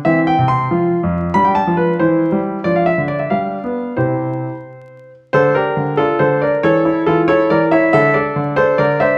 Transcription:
<<
  \new Staff \with { instrumentName = "Grand piano" } { \time 6/8 \key c \major \tempo 4. = 92 << { e''8 g''8 c'''2 | b''16 g''16 a''8 b'8 c''4. | d''16 f''16 e''8 d''16 e''16 f''4. | c''2~ c''8 r8 |
\key d \minor <a' c''>8 <g' bes'>4 <f' a'>8 <a' c''>8 <bes' d''>8 | <a' cis''>4 <f' a'>8 <a' cis''>8 <bes' d''>8 <cis'' e''>8 | <a' e''>8 <a' d''>4 <a' c''>8 <bes' d''>8 <c'' e''>8 | } \\ { c'4. f'4. | d'4. e'4. | d'4. d'4. | r2. |
r2. | r2. | r2. | } >> }
  \new Staff \with { instrumentName = "Grand piano" } { \clef bass \time 6/8 \key c \major e8. c8. f8. f,8. | g8. f8. e8. g8. | f8. d8. g8. b8. | <c e' g'>4. r4. |
\key d \minor d8 d'8 d8 d'8 d8 d'8 | e8 e'8 e8 e'8 e8 e'8 | d8 d'8 d8 d'8 d8 d'8 | }
>>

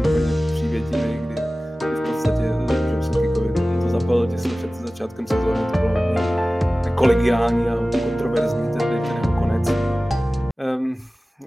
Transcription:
<<
  \new Staff \with { instrumentName = "Kalimba" } { \time 4/4 \key ees \lydian \tempo 4 = 68 bes'4 d''8 ees''4 ees''8 c''8 bes'8 | a'4. r2 r8 | bes'4 d''8 ees''4. f''8 g''8 | }
  \new Staff \with { instrumentName = "Grand piano" } { \time 4/4 \key ees \lydian << { r1 | r2 r8 d''16 ees''16 f''16 a''8. | r1 | } \\ { ees2 <ees' g' bes'>4 <ees' g' bes'>4 | f2 <c' f' a'>4 <c' f' a'>4 | bes2 <f' bes' f''>4 <f' bes' d''>4 | } >> }
  \new Staff \with { instrumentName = "Steel-string acoustic guitar" } { \time 4/4 \key ees \lydian <ees bes ees' g'>4 <ees bes ees' g'>4 <ees bes ees' g'>4 <ees bes ees' g'>4 | <f, c f a c' a'>4 <f a c' a'>4 <f, c f a c' a'>4 <f a c' a'>4 | <bes, f bes bes'>2 <bes, f bes bes'>4 <f bes d' bes'>4 | }
  \new Staff \with { instrumentName = "Analog synth pad" } { \clef bass \time 4/4 \key ees \lydian r1 | r1 | <d f bes f'>1 | }
  \new Staff \with { instrumentName = "Fingered electric bass" } { \clef bass \time 4/4 \key ees \lydian ees,2~ ees,8 bes,,8 ees,8 c,8 | f,2~ f,8 f,4 f,,8 | bes,,2~ bes,,8 f,8 g,,8 c,8 | }
  \new DrumStaff \with { instrumentName = "Drums" } \drummode { \time 4/4 <cymc hh bd>8 hh8 <hh sn>8 hh8 hh16 sn16 <hh bd>8 <hh sn>8 hh16 hh16 | hh8 hh8 <hh sn>8 hh8 <hh bd>16 sn16 <hh bd>8 <hh sn>8 <hh bd>16 hh16 | <hh bd>8 hh8 <hh sn>8 hh8 hh16 sn16 <hh bd>8 <hh sn>8 hh16 hh16 | }
>>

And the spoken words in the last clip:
úplně přívětivý, kdy, kdy v podstatě eh, Joe Sekikovi to zapal těsně před začátkem sezóny, to bylo hodně kolegiální a hodně kontroverzní, tedy ten jeho konec. Um,